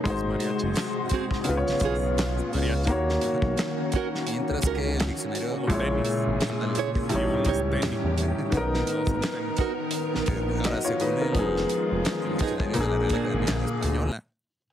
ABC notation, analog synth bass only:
X:1
M:4/4
L:1/16
Q:"Swing 16ths" 1/4=85
K:Ebm
V:1 name="Analog synth bass" clef=bass
A,,,2 z G,,, z4 D,, C,, C,,4 D,,2 | E,,2 z C,, z4 z D,, D,,3 z3 | B,,,2 z A,,, z4 =A,,, ^C,, C,,2 =E,, E,,2 z | =B,,,2 z A,,, z4 z ^A,,, A,,,3 z3 |
F,,,2 z F,,, z4 B,,,2 A,,, A,,, B,,, z =D,,2 |]